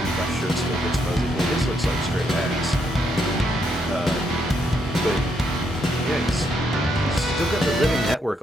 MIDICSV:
0, 0, Header, 1, 6, 480
1, 0, Start_track
1, 0, Key_signature, 1, "minor"
1, 0, Tempo, 446097
1, 54, Time_signature, 4, 2, 24, 8
1, 8761, End_track
2, 0, Start_track
2, 0, Title_t, "Lead electric guitar"
2, 0, Program_c, 0, 29
2, 7718, Note_on_c, 0, 71, 89
2, 8193, Note_on_c, 0, 74, 95
2, 8220, Note_off_c, 0, 71, 0
2, 8430, Note_off_c, 0, 74, 0
2, 8434, Note_on_c, 0, 76, 101
2, 8656, Note_off_c, 0, 76, 0
2, 8669, Note_on_c, 0, 76, 115
2, 8761, Note_off_c, 0, 76, 0
2, 8761, End_track
3, 0, Start_track
3, 0, Title_t, "Distorted electric guitar"
3, 0, Program_c, 1, 30
3, 554, Note_on_c, 1, 52, 98
3, 772, Note_off_c, 1, 52, 0
3, 1026, Note_on_c, 1, 52, 107
3, 1486, Note_off_c, 1, 52, 0
3, 1736, Note_on_c, 1, 52, 85
3, 1965, Note_off_c, 1, 52, 0
3, 2466, Note_on_c, 1, 52, 93
3, 2690, Note_off_c, 1, 52, 0
3, 2934, Note_on_c, 1, 52, 106
3, 3399, Note_off_c, 1, 52, 0
3, 4374, Note_on_c, 1, 52, 93
3, 4609, Note_off_c, 1, 52, 0
3, 4860, Note_on_c, 1, 52, 104
3, 5328, Note_off_c, 1, 52, 0
3, 5574, Note_on_c, 1, 52, 88
3, 5791, Note_off_c, 1, 52, 0
3, 6283, Note_on_c, 1, 52, 93
3, 6517, Note_off_c, 1, 52, 0
3, 6768, Note_on_c, 1, 52, 95
3, 7236, Note_off_c, 1, 52, 0
3, 8761, End_track
4, 0, Start_track
4, 0, Title_t, "Distorted electric guitar"
4, 0, Program_c, 2, 30
4, 50, Note_on_c, 2, 40, 83
4, 57, Note_on_c, 2, 47, 87
4, 57, Note_on_c, 2, 52, 96
4, 277, Note_off_c, 2, 40, 0
4, 281, Note_off_c, 2, 47, 0
4, 281, Note_off_c, 2, 52, 0
4, 294, Note_on_c, 2, 40, 76
4, 299, Note_on_c, 2, 47, 72
4, 509, Note_off_c, 2, 40, 0
4, 512, Note_off_c, 2, 47, 0
4, 530, Note_on_c, 2, 40, 72
4, 540, Note_on_c, 2, 47, 77
4, 747, Note_off_c, 2, 40, 0
4, 752, Note_off_c, 2, 47, 0
4, 777, Note_on_c, 2, 40, 81
4, 783, Note_on_c, 2, 47, 88
4, 796, Note_on_c, 2, 52, 92
4, 1000, Note_off_c, 2, 40, 0
4, 1004, Note_off_c, 2, 47, 0
4, 1010, Note_off_c, 2, 52, 0
4, 1028, Note_on_c, 2, 40, 70
4, 1033, Note_on_c, 2, 47, 90
4, 1236, Note_off_c, 2, 40, 0
4, 1239, Note_off_c, 2, 47, 0
4, 1254, Note_on_c, 2, 40, 69
4, 1260, Note_on_c, 2, 47, 77
4, 1469, Note_off_c, 2, 40, 0
4, 1472, Note_off_c, 2, 47, 0
4, 1496, Note_on_c, 2, 40, 83
4, 1503, Note_on_c, 2, 47, 91
4, 1509, Note_on_c, 2, 52, 102
4, 1720, Note_off_c, 2, 40, 0
4, 1724, Note_off_c, 2, 47, 0
4, 1726, Note_off_c, 2, 52, 0
4, 1742, Note_on_c, 2, 40, 66
4, 1745, Note_on_c, 2, 47, 80
4, 1954, Note_off_c, 2, 40, 0
4, 1955, Note_off_c, 2, 47, 0
4, 1988, Note_on_c, 2, 40, 88
4, 1997, Note_on_c, 2, 47, 99
4, 2001, Note_on_c, 2, 52, 99
4, 2206, Note_off_c, 2, 40, 0
4, 2211, Note_off_c, 2, 47, 0
4, 2213, Note_off_c, 2, 52, 0
4, 2237, Note_on_c, 2, 40, 72
4, 2239, Note_on_c, 2, 47, 81
4, 2441, Note_off_c, 2, 40, 0
4, 2442, Note_off_c, 2, 47, 0
4, 2470, Note_on_c, 2, 40, 79
4, 2472, Note_on_c, 2, 47, 80
4, 2678, Note_off_c, 2, 40, 0
4, 2678, Note_off_c, 2, 47, 0
4, 2704, Note_on_c, 2, 40, 90
4, 2711, Note_on_c, 2, 52, 97
4, 2712, Note_on_c, 2, 47, 84
4, 2924, Note_off_c, 2, 40, 0
4, 2928, Note_off_c, 2, 47, 0
4, 2928, Note_off_c, 2, 52, 0
4, 2951, Note_on_c, 2, 40, 74
4, 2952, Note_on_c, 2, 47, 78
4, 3158, Note_off_c, 2, 40, 0
4, 3158, Note_off_c, 2, 47, 0
4, 3192, Note_on_c, 2, 40, 97
4, 3196, Note_on_c, 2, 47, 92
4, 3202, Note_on_c, 2, 52, 109
4, 3408, Note_off_c, 2, 40, 0
4, 3410, Note_off_c, 2, 47, 0
4, 3413, Note_off_c, 2, 52, 0
4, 3422, Note_on_c, 2, 43, 87
4, 3433, Note_on_c, 2, 55, 88
4, 3434, Note_on_c, 2, 50, 90
4, 3643, Note_off_c, 2, 43, 0
4, 3648, Note_off_c, 2, 55, 0
4, 3649, Note_off_c, 2, 50, 0
4, 3675, Note_on_c, 2, 45, 90
4, 3678, Note_on_c, 2, 52, 91
4, 3687, Note_on_c, 2, 57, 95
4, 3890, Note_off_c, 2, 45, 0
4, 3891, Note_off_c, 2, 52, 0
4, 3896, Note_off_c, 2, 57, 0
4, 3904, Note_on_c, 2, 40, 86
4, 3913, Note_on_c, 2, 52, 102
4, 3914, Note_on_c, 2, 47, 93
4, 4124, Note_off_c, 2, 40, 0
4, 4129, Note_off_c, 2, 47, 0
4, 4129, Note_off_c, 2, 52, 0
4, 4152, Note_on_c, 2, 40, 76
4, 4162, Note_on_c, 2, 47, 85
4, 4359, Note_off_c, 2, 40, 0
4, 4364, Note_off_c, 2, 47, 0
4, 4393, Note_on_c, 2, 40, 77
4, 4396, Note_on_c, 2, 47, 85
4, 4599, Note_off_c, 2, 40, 0
4, 4601, Note_off_c, 2, 47, 0
4, 4615, Note_on_c, 2, 40, 93
4, 4623, Note_on_c, 2, 47, 88
4, 4628, Note_on_c, 2, 52, 93
4, 4840, Note_off_c, 2, 40, 0
4, 4844, Note_off_c, 2, 47, 0
4, 4846, Note_off_c, 2, 52, 0
4, 4881, Note_on_c, 2, 40, 77
4, 4886, Note_on_c, 2, 47, 91
4, 5083, Note_off_c, 2, 40, 0
4, 5086, Note_off_c, 2, 47, 0
4, 5109, Note_on_c, 2, 47, 81
4, 5111, Note_on_c, 2, 40, 75
4, 5317, Note_off_c, 2, 47, 0
4, 5318, Note_off_c, 2, 40, 0
4, 5353, Note_on_c, 2, 40, 83
4, 5365, Note_on_c, 2, 47, 97
4, 5368, Note_on_c, 2, 52, 87
4, 5569, Note_off_c, 2, 40, 0
4, 5575, Note_off_c, 2, 47, 0
4, 5576, Note_off_c, 2, 52, 0
4, 5584, Note_on_c, 2, 40, 76
4, 5593, Note_on_c, 2, 47, 78
4, 5794, Note_off_c, 2, 40, 0
4, 5799, Note_off_c, 2, 47, 0
4, 5818, Note_on_c, 2, 40, 94
4, 5829, Note_on_c, 2, 47, 89
4, 5833, Note_on_c, 2, 52, 100
4, 6041, Note_off_c, 2, 40, 0
4, 6047, Note_off_c, 2, 47, 0
4, 6049, Note_off_c, 2, 52, 0
4, 6062, Note_on_c, 2, 40, 68
4, 6073, Note_on_c, 2, 47, 75
4, 6274, Note_off_c, 2, 40, 0
4, 6279, Note_off_c, 2, 47, 0
4, 6304, Note_on_c, 2, 40, 74
4, 6310, Note_on_c, 2, 47, 80
4, 6515, Note_off_c, 2, 40, 0
4, 6517, Note_off_c, 2, 47, 0
4, 6537, Note_on_c, 2, 40, 85
4, 6545, Note_on_c, 2, 47, 84
4, 6548, Note_on_c, 2, 52, 102
4, 6761, Note_off_c, 2, 40, 0
4, 6765, Note_off_c, 2, 47, 0
4, 6766, Note_off_c, 2, 52, 0
4, 6776, Note_on_c, 2, 40, 74
4, 6776, Note_on_c, 2, 47, 85
4, 6979, Note_off_c, 2, 40, 0
4, 6986, Note_off_c, 2, 47, 0
4, 6992, Note_on_c, 2, 40, 86
4, 6999, Note_on_c, 2, 47, 96
4, 7008, Note_on_c, 2, 52, 102
4, 7228, Note_off_c, 2, 40, 0
4, 7232, Note_off_c, 2, 47, 0
4, 7236, Note_off_c, 2, 52, 0
4, 7245, Note_on_c, 2, 57, 92
4, 7246, Note_on_c, 2, 50, 89
4, 7254, Note_on_c, 2, 62, 104
4, 7472, Note_off_c, 2, 50, 0
4, 7475, Note_off_c, 2, 57, 0
4, 7479, Note_off_c, 2, 62, 0
4, 7479, Note_on_c, 2, 43, 94
4, 7485, Note_on_c, 2, 50, 86
4, 7486, Note_on_c, 2, 55, 91
4, 7700, Note_off_c, 2, 43, 0
4, 7704, Note_on_c, 2, 40, 84
4, 7714, Note_off_c, 2, 50, 0
4, 7715, Note_off_c, 2, 55, 0
4, 7724, Note_on_c, 2, 47, 101
4, 7731, Note_on_c, 2, 52, 100
4, 8416, Note_off_c, 2, 47, 0
4, 8424, Note_off_c, 2, 40, 0
4, 8429, Note_on_c, 2, 47, 84
4, 8437, Note_off_c, 2, 52, 0
4, 8451, Note_on_c, 2, 54, 99
4, 8460, Note_on_c, 2, 59, 103
4, 8761, Note_off_c, 2, 47, 0
4, 8761, Note_off_c, 2, 54, 0
4, 8761, Note_off_c, 2, 59, 0
4, 8761, End_track
5, 0, Start_track
5, 0, Title_t, "Picked electric bass"
5, 0, Program_c, 3, 34
5, 59, Note_on_c, 3, 28, 93
5, 391, Note_off_c, 3, 28, 0
5, 538, Note_on_c, 3, 28, 83
5, 703, Note_off_c, 3, 28, 0
5, 791, Note_on_c, 3, 28, 91
5, 952, Note_off_c, 3, 28, 0
5, 1013, Note_on_c, 3, 28, 88
5, 1180, Note_off_c, 3, 28, 0
5, 1253, Note_on_c, 3, 28, 87
5, 1420, Note_off_c, 3, 28, 0
5, 1499, Note_on_c, 3, 28, 88
5, 1831, Note_off_c, 3, 28, 0
5, 1979, Note_on_c, 3, 28, 97
5, 2144, Note_off_c, 3, 28, 0
5, 2228, Note_on_c, 3, 28, 84
5, 2390, Note_off_c, 3, 28, 0
5, 2464, Note_on_c, 3, 28, 92
5, 2627, Note_off_c, 3, 28, 0
5, 2703, Note_on_c, 3, 28, 89
5, 2866, Note_off_c, 3, 28, 0
5, 2946, Note_on_c, 3, 28, 93
5, 3108, Note_off_c, 3, 28, 0
5, 3182, Note_on_c, 3, 30, 84
5, 3346, Note_off_c, 3, 30, 0
5, 3423, Note_on_c, 3, 31, 89
5, 3587, Note_off_c, 3, 31, 0
5, 3657, Note_on_c, 3, 33, 84
5, 3823, Note_off_c, 3, 33, 0
5, 3891, Note_on_c, 3, 28, 96
5, 4226, Note_off_c, 3, 28, 0
5, 4371, Note_on_c, 3, 28, 91
5, 4539, Note_off_c, 3, 28, 0
5, 4615, Note_on_c, 3, 28, 90
5, 4782, Note_off_c, 3, 28, 0
5, 4848, Note_on_c, 3, 28, 93
5, 5017, Note_off_c, 3, 28, 0
5, 5086, Note_on_c, 3, 28, 89
5, 5256, Note_off_c, 3, 28, 0
5, 5333, Note_on_c, 3, 28, 84
5, 5667, Note_off_c, 3, 28, 0
5, 5806, Note_on_c, 3, 28, 95
5, 5976, Note_off_c, 3, 28, 0
5, 6047, Note_on_c, 3, 28, 88
5, 6216, Note_off_c, 3, 28, 0
5, 6290, Note_on_c, 3, 28, 90
5, 6458, Note_off_c, 3, 28, 0
5, 6535, Note_on_c, 3, 28, 89
5, 6701, Note_off_c, 3, 28, 0
5, 6764, Note_on_c, 3, 28, 90
5, 6934, Note_off_c, 3, 28, 0
5, 6991, Note_on_c, 3, 28, 92
5, 7166, Note_off_c, 3, 28, 0
5, 7237, Note_on_c, 3, 38, 84
5, 7410, Note_off_c, 3, 38, 0
5, 7485, Note_on_c, 3, 31, 83
5, 7655, Note_off_c, 3, 31, 0
5, 7716, Note_on_c, 3, 28, 98
5, 7869, Note_off_c, 3, 28, 0
5, 7955, Note_on_c, 3, 28, 93
5, 8108, Note_off_c, 3, 28, 0
5, 8191, Note_on_c, 3, 28, 89
5, 8345, Note_off_c, 3, 28, 0
5, 8439, Note_on_c, 3, 35, 96
5, 8591, Note_off_c, 3, 35, 0
5, 8679, Note_on_c, 3, 35, 90
5, 8761, Note_off_c, 3, 35, 0
5, 8761, End_track
6, 0, Start_track
6, 0, Title_t, "Drums"
6, 52, Note_on_c, 9, 46, 60
6, 160, Note_off_c, 9, 46, 0
6, 424, Note_on_c, 9, 38, 33
6, 532, Note_off_c, 9, 38, 0
6, 534, Note_on_c, 9, 46, 54
6, 536, Note_on_c, 9, 38, 112
6, 642, Note_off_c, 9, 46, 0
6, 643, Note_off_c, 9, 38, 0
6, 1010, Note_on_c, 9, 46, 62
6, 1014, Note_on_c, 9, 36, 108
6, 1117, Note_off_c, 9, 46, 0
6, 1121, Note_off_c, 9, 36, 0
6, 1256, Note_on_c, 9, 36, 89
6, 1364, Note_off_c, 9, 36, 0
6, 1497, Note_on_c, 9, 46, 60
6, 1498, Note_on_c, 9, 38, 108
6, 1604, Note_off_c, 9, 46, 0
6, 1605, Note_off_c, 9, 38, 0
6, 1738, Note_on_c, 9, 36, 81
6, 1846, Note_off_c, 9, 36, 0
6, 1980, Note_on_c, 9, 36, 113
6, 1983, Note_on_c, 9, 46, 64
6, 2087, Note_off_c, 9, 36, 0
6, 2091, Note_off_c, 9, 46, 0
6, 2348, Note_on_c, 9, 38, 32
6, 2455, Note_off_c, 9, 38, 0
6, 2467, Note_on_c, 9, 46, 58
6, 2468, Note_on_c, 9, 38, 108
6, 2574, Note_off_c, 9, 46, 0
6, 2575, Note_off_c, 9, 38, 0
6, 2940, Note_on_c, 9, 36, 110
6, 2946, Note_on_c, 9, 46, 55
6, 3048, Note_off_c, 9, 36, 0
6, 3053, Note_off_c, 9, 46, 0
6, 3179, Note_on_c, 9, 36, 89
6, 3287, Note_off_c, 9, 36, 0
6, 3416, Note_on_c, 9, 46, 56
6, 3417, Note_on_c, 9, 38, 110
6, 3524, Note_off_c, 9, 46, 0
6, 3525, Note_off_c, 9, 38, 0
6, 3658, Note_on_c, 9, 36, 103
6, 3766, Note_off_c, 9, 36, 0
6, 3900, Note_on_c, 9, 46, 55
6, 4008, Note_off_c, 9, 46, 0
6, 4375, Note_on_c, 9, 46, 59
6, 4376, Note_on_c, 9, 38, 108
6, 4482, Note_off_c, 9, 46, 0
6, 4483, Note_off_c, 9, 38, 0
6, 4842, Note_on_c, 9, 46, 60
6, 4850, Note_on_c, 9, 36, 113
6, 4950, Note_off_c, 9, 46, 0
6, 4957, Note_off_c, 9, 36, 0
6, 5089, Note_on_c, 9, 36, 85
6, 5197, Note_off_c, 9, 36, 0
6, 5325, Note_on_c, 9, 46, 63
6, 5326, Note_on_c, 9, 38, 109
6, 5433, Note_off_c, 9, 46, 0
6, 5434, Note_off_c, 9, 38, 0
6, 5567, Note_on_c, 9, 36, 86
6, 5674, Note_off_c, 9, 36, 0
6, 5808, Note_on_c, 9, 36, 113
6, 5808, Note_on_c, 9, 46, 64
6, 5915, Note_off_c, 9, 36, 0
6, 5916, Note_off_c, 9, 46, 0
6, 6166, Note_on_c, 9, 38, 32
6, 6274, Note_off_c, 9, 38, 0
6, 6279, Note_on_c, 9, 46, 61
6, 6280, Note_on_c, 9, 38, 104
6, 6387, Note_off_c, 9, 46, 0
6, 6388, Note_off_c, 9, 38, 0
6, 6765, Note_on_c, 9, 36, 112
6, 6770, Note_on_c, 9, 38, 64
6, 6873, Note_off_c, 9, 36, 0
6, 6878, Note_off_c, 9, 38, 0
6, 6897, Note_on_c, 9, 38, 60
6, 7005, Note_off_c, 9, 38, 0
6, 7012, Note_on_c, 9, 48, 73
6, 7119, Note_off_c, 9, 48, 0
6, 7126, Note_on_c, 9, 48, 62
6, 7233, Note_off_c, 9, 48, 0
6, 7241, Note_on_c, 9, 47, 85
6, 7349, Note_off_c, 9, 47, 0
6, 7363, Note_on_c, 9, 45, 77
6, 7471, Note_off_c, 9, 45, 0
6, 7485, Note_on_c, 9, 43, 90
6, 7592, Note_off_c, 9, 43, 0
6, 7599, Note_on_c, 9, 43, 80
6, 7707, Note_off_c, 9, 43, 0
6, 7719, Note_on_c, 9, 49, 117
6, 7721, Note_on_c, 9, 36, 117
6, 7827, Note_off_c, 9, 49, 0
6, 7828, Note_off_c, 9, 36, 0
6, 7954, Note_on_c, 9, 46, 66
6, 8062, Note_off_c, 9, 46, 0
6, 8192, Note_on_c, 9, 46, 87
6, 8193, Note_on_c, 9, 38, 110
6, 8300, Note_off_c, 9, 46, 0
6, 8301, Note_off_c, 9, 38, 0
6, 8427, Note_on_c, 9, 46, 62
6, 8436, Note_on_c, 9, 36, 100
6, 8535, Note_off_c, 9, 46, 0
6, 8543, Note_off_c, 9, 36, 0
6, 8547, Note_on_c, 9, 38, 36
6, 8655, Note_off_c, 9, 38, 0
6, 8672, Note_on_c, 9, 46, 87
6, 8761, Note_off_c, 9, 46, 0
6, 8761, End_track
0, 0, End_of_file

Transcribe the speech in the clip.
and my shirt still gets fuzzy, but his looks like straight ass. Uh, but yeah, he's he's still got the living network